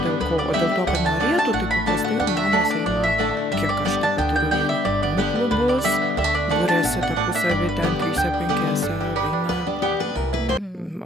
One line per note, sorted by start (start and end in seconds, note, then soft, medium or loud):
0.00 0.18 G2 loud
0.00 0.19 D3 loud
0.00 0.20 G3 medium
0.00 0.20 B3 medium
0.00 0.20 B3 loud
0.00 0.20 G4 loud
0.00 0.19 B4 medium
0.06 1.05 D4 medium
0.20 0.65 D2 medium
0.20 0.52 D3 loud
0.20 0.68 B3 medium
0.20 0.37 B4 medium
0.38 0.70 G3 medium
0.38 0.53 D5 medium
0.53 0.70 D3 medium
0.53 0.71 G3 loud
0.53 0.63 B3 medium
0.53 0.71 B3 loud
0.53 0.64 G4 loud
0.53 0.87 G4 medium
0.53 0.70 G4 medium
0.53 0.64 D5 loud
0.53 0.77 E5 loud
0.53 0.64 G5 loud
0.71 0.86 G3 medium
0.71 0.87 B3 soft
0.71 0.86 G4 medium
0.87 1.30 D2 medium
0.87 1.18 D3 medium
0.87 0.95 G3 medium
0.87 1.04 F#5 loud
0.95 1.21 A3 medium
1.05 1.20 D4 medium
1.05 1.36 A5 loud
1.20 1.37 D3 medium
1.20 1.30 A3 medium
1.20 1.37 A3 medium
1.20 1.53 D4 medium
1.20 1.38 D4 loud
1.20 1.30 F#4 medium
1.20 1.36 F#4 medium
1.20 1.30 D5 loud
1.20 1.30 A5 loud
1.38 1.70 A3 medium
1.38 1.54 D4 soft
1.38 1.53 F#4 medium
1.38 1.53 A5 loud
1.53 1.97 A1 medium
1.53 2.16 A2 loud
1.53 1.86 D4 medium
1.53 1.70 F#5 loud
1.71 2.17 A3 medium
1.71 1.87 B5 loud
1.86 2.18 D3 medium
1.86 1.96 A3 medium
1.86 2.18 A3 loud
1.86 2.05 D4 medium
1.86 2.19 D4 medium
1.86 1.96 F#4 medium
1.86 2.19 F#4 loud
1.86 1.96 D5 loud
1.86 1.96 A5 loud
1.86 2.03 A5 loud
2.04 2.37 D4 medium
2.04 2.18 F#5 medium
2.19 2.63 D2 medium
2.19 2.51 D3 medium
2.19 2.27 G3 medium
2.19 2.36 F#5 loud
2.27 2.53 A3 medium
2.37 2.53 D4 medium
2.37 2.71 E5 loud
2.52 2.84 D3 medium
2.52 2.62 A3 medium
2.52 2.85 A3 loud
2.52 2.70 D4 medium
2.52 2.85 D4 loud
2.52 2.62 F#4 medium
2.52 2.85 F#4 medium
2.52 2.62 D5 loud
2.52 2.62 A5 loud
2.70 2.86 D4 medium
2.70 2.85 D5 loud
2.86 3.29 A1 medium
2.86 3.49 A2 loud
2.86 3.20 D4 medium
2.86 3.02 D5 loud
3.04 3.36 A3 medium
3.04 3.34 E5 loud
3.18 3.50 D3 medium
3.18 3.28 A3 medium
3.18 3.51 A3 medium
3.18 4.03 D4 medium
3.18 3.51 D4 loud
3.18 3.28 F#4 loud
3.18 3.52 F#4 medium
3.18 3.28 D5 loud
3.18 3.29 A5 loud
3.37 3.52 A3 medium
3.52 3.95 G1 medium
3.52 4.15 G2 medium
3.52 4.36 G3 medium
3.52 3.68 E5 loud
3.69 4.52 G4 medium
3.69 3.84 D5 loud
3.84 4.02 D3 medium
3.84 4.03 G3 medium
3.84 3.94 B3 medium
3.84 4.17 B3 medium
3.84 4.03 B3 loud
3.84 3.95 G4 medium
3.84 4.01 G4 loud
3.84 3.95 D5 medium
3.84 4.02 D5 medium
3.84 3.95 G5 loud
4.03 4.19 B3 medium
4.03 5.18 D4 medium
4.03 4.18 G4 medium
4.03 4.18 A5 loud
4.18 4.62 D2 medium
4.18 4.50 D3 loud
4.18 4.66 B3 medium
4.18 4.35 G5 medium
4.36 4.68 G3 medium
4.36 4.50 G5 medium
4.51 4.83 D3 medium
4.51 4.84 G3 medium
4.51 4.61 B3 medium
4.51 4.84 B3 loud
4.51 4.61 G4 loud
4.51 4.99 G4 medium
4.51 4.84 G4 loud
4.51 4.61 D5 medium
4.51 4.68 G5 medium
4.51 4.61 G5 loud
4.69 4.84 G3 medium
4.69 4.85 E5 medium
4.85 5.28 G1 loud
4.85 5.48 G2 medium
4.85 5.32 G3 medium
4.85 5.02 D5 medium
5.02 5.48 B3 medium
5.02 5.17 D5 medium
5.18 5.35 D3 medium
5.18 5.35 G3 medium
5.18 5.27 B3 medium
5.18 5.35 B3 medium
5.18 5.50 D4 medium
5.18 5.27 G4 medium
5.18 5.33 G4 loud
5.18 5.50 B4 medium
5.18 5.28 D5 medium
5.18 5.28 G5 medium
5.35 5.67 G3 medium
5.35 5.51 B3 soft
5.35 5.50 G4 medium
5.51 5.95 D2 medium
5.51 5.82 D3 loud
5.51 6.34 D4 medium
5.51 5.69 B4 medium
5.68 6.14 G3 medium
5.68 5.77 D5 medium
5.78 5.84 D5 medium
5.83 6.15 D3 medium
5.83 6.16 G3 medium
5.83 5.94 B3 medium
5.83 6.16 B3 medium
5.83 6.17 G4 medium
5.83 5.94 G4 loud
5.83 6.17 G4 loud
5.83 5.94 D5 medium
5.83 6.08 E5 medium
5.83 5.94 G5 medium
6.02 6.17 B3 medium
6.17 6.61 D2 medium
6.17 6.48 D3 medium
6.17 6.24 G3 medium
6.17 6.34 E5 medium
6.24 6.50 A3 medium
6.34 6.50 D4 medium
6.34 6.50 D5 medium
6.49 6.67 D3 medium
6.49 6.67 A3 medium
6.49 6.60 A3 medium
6.49 6.67 D4 medium
6.49 6.68 D4 medium
6.49 6.60 F#4 medium
6.49 6.66 F#4 medium
6.49 6.60 D5 medium
6.49 6.69 D5 loud
6.49 6.61 A5 medium
6.67 7.01 D4 medium
6.67 6.84 D4 medium
6.67 6.83 F#4 medium
6.67 6.84 A5 loud
6.83 7.27 A1 medium
6.83 7.15 B2 loud
6.83 7.31 A3 medium
6.83 7.01 F#5 medium
7.01 7.17 D4 medium
7.01 7.35 F#5 medium
7.16 7.48 A2 medium
7.16 7.26 A3 medium
7.16 7.35 D4 medium
7.16 7.26 F#4 medium
7.16 7.27 D5 loud
7.16 7.27 A5 loud
7.35 7.83 D4 medium
7.35 7.50 E5 medium
7.49 7.93 G1 loud
7.49 8.13 G2 loud
7.49 7.97 G3 medium
7.49 7.67 D5 medium
7.69 7.83 B4 medium
7.82 8.00 D3 medium
7.82 8.00 G3 medium
7.82 7.93 B3 loud
7.82 8.15 B3 medium
7.82 8.00 B3 medium
7.82 7.93 G4 medium
7.82 7.99 G4 loud
7.82 7.93 D5 loud
7.82 8.01 D5 medium
7.82 7.93 G5 medium
8.00 8.17 B3 soft
8.00 8.46 D4 medium
8.00 8.15 G4 medium
8.00 8.16 D5 medium
8.16 8.60 D2 medium
8.16 8.47 D3 loud
8.16 8.64 B3 medium
8.16 8.48 G5 medium
8.34 8.66 G3 medium
8.49 8.81 D3 loud
8.49 8.81 G3 medium
8.49 8.59 B3 medium
8.49 8.82 B3 medium
8.49 8.83 G4 medium
8.49 8.59 G4 loud
8.49 8.82 G4 medium
8.49 8.59 D5 loud
8.49 8.59 G5 loud
8.67 8.83 G3 medium
8.82 9.26 G1 medium
8.82 9.30 D4 medium
8.82 9.01 A4 medium
9.01 9.66 G3 medium
9.01 9.16 G4 medium
9.16 9.25 B3 medium
9.16 9.63 G4 medium
9.16 9.26 G4 medium
9.16 9.40 B4 medium
9.16 9.26 D5 medium
9.16 9.26 G5 medium
9.33 9.79 D4 medium
9.49 9.93 D2 medium
9.49 9.81 B3 medium
9.49 9.66 B4 medium
9.67 10.12 G3 medium
9.67 9.82 D4 medium
9.82 9.92 B3 loud
9.82 10.16 B3 medium
9.82 9.99 G4 medium
9.82 9.92 G4 loud
9.82 9.92 D5 loud
9.82 9.92 G5 loud
10.00 10.16 D4 medium
10.00 10.15 B4 medium
10.15 10.57 C2 loud
10.15 10.57 E3 medium
10.15 10.33 A#4 medium
10.33 10.57 E4 medium
10.33 10.49 B4 medium
10.49 10.57 A#3 medium
10.49 10.57 C4 medium
10.49 10.57 E4 medium
10.49 10.57 C5 medium
10.49 10.57 G5 medium